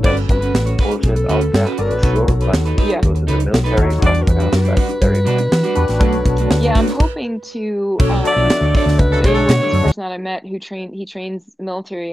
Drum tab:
CC |x---------------|----------------|----------------|--------x-------|
HH |-xxx-xoxxxxx-xxx|xxxx-xoxxxxx-xxx|xxxx-xoxxxxx-xxx|xxxx-xox--------|
SD |----o-------o---|----o-------o--o|----o-------o--o|----o--o--------|
BD |o-o---o-o-------|o-o---o-o-----o-|o-o---o-o-------|o-o---o-o-------|

CC |x---------------|
HH |--x-x-o-x-x-x-o-|
SD |----o--o----o--o|
BD |o-----o-o-o-----|